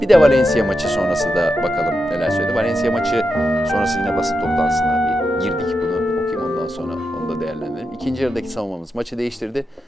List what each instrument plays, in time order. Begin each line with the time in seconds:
Already playing: grand piano A#1 A#3 D4 F4 A#4
0.13 grand piano D2, clarinet C5
0.48 grand piano A3, clarinet D5
0.84 grand piano F4, clarinet D#5
1.20 grand piano A4, clarinet D5
1.57 grand piano F4, clarinet F5
1.92 grand piano D4, clarinet D#5
2.26 grand piano G2, clarinet D5
2.63 grand piano A#3, clarinet D#5
2.98 grand piano D4 G4, clarinet F5
3.31 grand piano D#2, clarinet D#5
3.69 grand piano A#3, clarinet G5
4.07 grand piano D4 G4, clarinet F5
4.44 grand piano D#2, clarinet F#5
4.83 grand piano A#3
5.20 grand piano C4 F#4, clarinet A#4
5.58 grand piano E2, clarinet A4
5.96 grand piano A#3
6.36 grand piano C4 G4, clarinet G4
6.77 grand piano F2, clarinet F4
7.20 grand piano A#3
7.61 grand piano D4 F4
8.00 grand piano F2
8.41 grand piano A3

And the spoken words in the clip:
Bir de Valencia maçı sonrası da bakalım neler söyledi. Valencia maçı sonrası yine basın toplantısına bir girdik. Bunu okuyayım ondan sonra onu da değerlendirelim. İkinci yarıdaki savunmamız maçı değiştirdi.